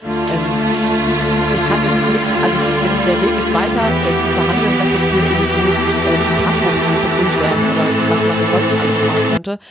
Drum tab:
HH |-o-o-o-o|-o-o-o-o|-o-o-o-o|-o-o-o-o|

HH |-o-o-o-o|